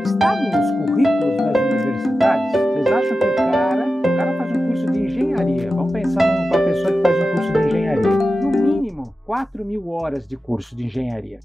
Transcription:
0.05 G3
0.21 E5 G5
0.53 D4 F5
0.88 D4
1.05 E5
1.21 B4
1.39 A3 F5
1.55 C5
1.71 A3
2.05 C4
2.21 E5 A5
2.54 G4 D5
2.86 G4 C5
3.21 C5 D5
3.37 C4 E5 A5
3.53 D5
3.71 C4
4.04 F3 C5
4.21 D5
4.55 C4
4.88 C4
5.21 G4
5.38 F3 D5
5.71 F3
6.04 C4
6.20 E5
6.53 G4 C5 D5
6.88 G4
7.05 C5
7.21 D5
7.37 A3 G5
7.55 A4
7.71 A3
7.96 A4
8.03 G3 G4
8.20 F5
8.53 D4 G4

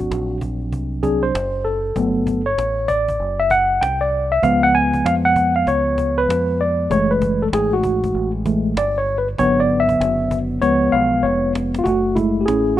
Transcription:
Already playing: F#3 C4 D4 F#4
0.11 A#1, cajon slap
0.30 cajon slap
0.41 cajon bass
0.60 cajon slap
0.72 C2, cajon bass
0.93 cajon slap
1.03 F#3 C4 D4 G#4, cajon bass
1.23 C5, cajon slap
1.34 F#1, cajon slap
1.55 cajon slap
1.65 A4, cajon slap
1.85 cajon slap
1.96 G1 F#3 A3 B3, cajon bass
2.15 cajon slap
2.27 cajon bass
2.45 C#5, cajon slap
2.58 A1, cajon slap
2.88 D5, cajon bass
3.08 cajon bass
3.20 F#1, cajon slap
3.40 E5, cajon slap
3.50 F#5, cajon bass
3.70 cajon slap
3.81 C2 G5, cajon slap
4.01 D5
4.12 cajon slap
4.32 E5, cajon slap
4.42 C#2 F3 G#3 B3 F5, cajon bass
4.62 F#5, cajon slap
4.74 G#5, cajon slap
4.93 cajon bass
5.05 F2 F5, cajon slap
5.25 F#5
5.36 cajon bass
5.55 F5, cajon slap
5.67 C#2 C#5, cajon bass
5.88 cajon slap
5.98 cajon bass
6.18 B4, cajon slap
6.28 F2, cajon slap
6.60 D5, cajon slap
6.80 cajon slap
6.90 F#1 E3 G#3 A3 C#5, cajon bass
7.09 B4, cajon slap
7.22 cajon bass
7.40 A4, cajon slap
7.53 G#1 G#4, cajon slap
7.73 F#4
7.83 cajon bass
8.04 cajon bass
8.15 A1, cajon slap
8.35 cajon slap
8.45 E3 G#3 A3, cajon bass
8.65 cajon slap
8.77 G1 D5, cajon slap
8.98 C#5
9.07 cajon slap
9.18 B4
9.27 cajon slap
9.38 G#1 D3 F#3 B3 C#5, cajon bass
9.57 D5, cajon slap
9.69 cajon slap
9.80 E5
9.89 cajon bass
10.00 F#1, cajon slap
10.19 cajon slap
10.31 cajon bass
10.50 cajon slap
10.61 C#2 F3 G#3 B3 C#5, cajon bass
10.83 cajon slap
10.92 B1 F5, cajon slap
11.12 cajon slap
11.23 F1 C#5, cajon slap
11.44 cajon slap
11.55 cajon slap
11.74 cajon slap
11.79 F4
11.84 F#1 A3 F#4, cajon bass
12.04 cajon slap
12.15 G#3 A3 E4, cajon bass
12.35 cajon slap
12.41 G4
12.46 A1 C#4 G#4, cajon slap

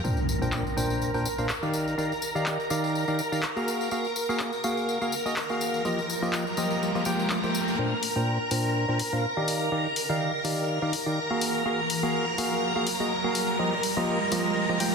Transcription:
0.04 A#2 D4 A#4 C5 G5 A#5, tambourine, impact
0.17 tambourine
0.29 tambourine
0.42 A#2 D4 A#4 C5 G5, tambourine
0.52 clap, tambourine
0.67 tambourine
0.77 A#2 D4 A#4 C5 G5, tambourine
0.90 tambourine
1.02 tambourine
1.14 A#2 D4 A#4 C5 G5, tambourine
1.25 tambourine
1.38 A#2 D4 A#4 C5 F5, tambourine
1.49 clap, tambourine
1.63 D#3 D#4 G4 D5 F5, tambourine
1.73 tambourine
1.88 tambourine
1.98 D#3 D#4 G4 D5 F5, tambourine
2.12 tambourine
2.22 tambourine
2.35 D#3 D#4 G4 D5 F5, tambourine
2.46 clap, tambourine
2.60 tambourine
2.70 D#3 D#4 G4 D5 F5, tambourine
2.84 tambourine
2.95 tambourine
3.08 D#3 D#4 G4 D5 F5, tambourine
3.19 tambourine
3.32 D#3 D#4 G4 D5 F5, tambourine
3.43 clap, tambourine
3.56 A#3 F#4 G#4 F5, tambourine
3.68 tambourine
3.81 tambourine
3.91 A#3 F#4 G#4 F5, tambourine, riser
4.05 tambourine
4.16 tambourine
4.29 A#3 F#4 G#4 F5, tambourine
4.39 clap, tambourine
4.53 tambourine
4.64 A#3 F#4 G#4 F5, tambourine
4.77 tambourine
4.89 tambourine
5.01 A#3 F#4 G#4 F5, tambourine
5.12 tambourine
5.26 A#3 F#4 G#4 D#5, tambourine
5.36 clap, tambourine
5.49 A#3 F#4 G#4 F5, tambourine
5.61 tambourine
5.74 tambourine
5.85 F3 A#3 F4 G4 D#5, tambourine
5.99 tambourine
6.10 tambourine
6.22 F3 A#3 F4 G4 D#5, tambourine
6.33 clap, tambourine
6.47 tambourine
6.57 F3 A#3 F4 G4 D#5, tambourine
6.70 tambourine
6.83 tambourine
6.95 F3 A#3 F4 G4 D#5, tambourine
7.05 F3 A#3 F4 G4 G5, tambourine
7.19 tambourine
7.30 clap, tambourine
7.43 F3 A#3 F4 G4 G5, tambourine
7.55 tambourine
7.68 tambourine
7.78 A#2 D4 A#4 C5 G5 A#5, riser
8.03 open hi-hat
8.16 A#2 D4 A#4 C5 G5
8.51 A#2 D4 A#4 C5 G5, open hi-hat
8.89 A#2 D4 A#4 C5 G5
8.99 open hi-hat
9.13 A#2 D4 A#4 C5 F5
9.37 D#3 D#4 G4 D5 F5
9.48 open hi-hat
9.72 D#3 D#4 G4 D5 F5
9.96 open hi-hat
10.10 D#3 D#4 G4 D5 F5
10.45 D#3 D#4 G4 D5 F5, open hi-hat
10.82 D#3 D#4 G4 D5 F5
10.93 open hi-hat
11.06 D#3 D#4 G4 D5 F5
11.30 A#3 F#4 G#4 F5
11.41 open hi-hat
11.66 A#3 F#4 G#4 F5
11.90 open hi-hat
12.03 A#3 F#4 G#4 F5
12.38 A#3 F#4 G#4 F5, open hi-hat
12.76 A#3 F#4 G#4 F5
12.87 open hi-hat
13.00 A#3 F#4 G#4 D#5
13.24 A#3 F#4 G#4 F5
13.35 open hi-hat
13.59 F3 A#3 F4 G4 D#5
13.83 open hi-hat
13.97 F3 A#3 F4 G4 D#5
14.32 F3 A#3 F4 G4 D#5, open hi-hat
14.69 F3 A#3 F4 G4 D#5
14.80 F3 A#3 F4 G4 G5, open hi-hat

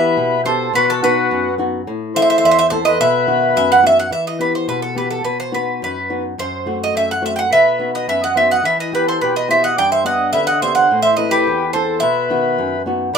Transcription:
Already playing: E3 B3 E4 G4 B4 E5
0.17 B2
0.45 B3 E4 G4 A4 C5
0.73 B2 F#4 B4
0.88 F#4 A4
1.02 B3 D#4 F#4 B4
1.31 F#2
1.58 B3 D#4 F#4
1.87 A2
2.15 C4 E4 A4 C5 E5
2.22 E5
2.30 E5
2.38 E5
2.44 E2 E5
2.51 E5
2.59 E5
2.70 C4 E4 A4 C5
2.85 B4 D#5
3.00 B2 B4 E5
3.27 D#3 B3 F#4
3.56 F#2 E5
3.72 F#5
3.83 B3 D#4 F#4
3.87 E5
4.00 F#5
4.11 E3 E5
4.27 D#5
4.39 B3 E4 G4 B4
4.55 C5
4.68 B2 B4
4.82 A4
4.95 B3 E4 G4 B4
5.10 A4
5.24 B2 B4
5.40 C5
5.52 B3 D#4 F#4 B4
5.82 F#2 B4
6.10 B3 D#4 F#4
6.38 F#2 C5
6.66 A3 C4 F#4
6.84 D#5
6.95 F#2 E5
7.11 F#5
7.22 A3 C4 F#4 E5
7.36 F#5 G5
7.51 B2 B4 E5
7.79 B3 D#4 F#4
7.93 B4 D#5
8.07 F#2 B4 E5
8.22 D#5 F#5
8.35 B3 D#4 F#4 C5 E5
8.49 D#5 F#5
8.64 E3 B4 E5
8.78 B4 D#5
8.92 B3 E4 G4 B4
9.07 A4 C5
9.21 B2 G4 B4
9.35 B4 D#5
9.48 B3 E4 G4 C5 E5
9.63 D#5 F#5
9.77 G2 D5 G5
9.91 C5 E5
10.04 B3 D4 G4 D#5 F#5
10.33 D3 B4 E5
10.47 D#5 F#5
10.61 B3 D4 G4 C5 E5
10.75 C5 F#5
10.91 A2
11.02 C5 E5
11.16 C4 E4 A4 B4 D#5
11.31 G4 B4
11.47 E2
11.73 C4 E4 A4 C5
12.00 B2 B4 E5
12.30 D#3 B3 F#4
12.58 F#2
12.86 B3 D#4 F#4
13.14 E3

